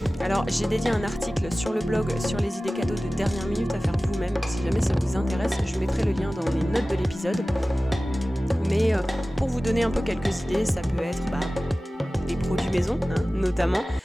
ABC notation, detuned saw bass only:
X:1
M:4/4
L:1/16
Q:1/4=103
K:Cmix
V:1 name="Detuned saw bass" clef=bass
_E,,,3 E,,,4 E,,,3 B,,, z E,,,3 E,,, | z3 _E,,,4 E,,,3 _A,,,3 B,,,2 C,,- | C,,3 C,,4 C,,3 G,,, z C,,3 C,, | z3 C,,4 C,,3 E,,3 G,,,2 F,,,- |
F,,,3 F,,,4 F,,,3 C,, z F,,,3 F,,, | z3 F,,,4 F,,,3 A,,,3 C,, z C,, |]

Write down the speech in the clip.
Alors j'ai dédié un article sur le blog sur les idées cadeaux de dernière minute à faire vous-même, si jamais ça vous intéresse, je mettrai le lien dans les notes de l'épisode. Mais euh, pour vous donner un peu quelques idées, ça peut être bah, des produits maison, hein, notamment,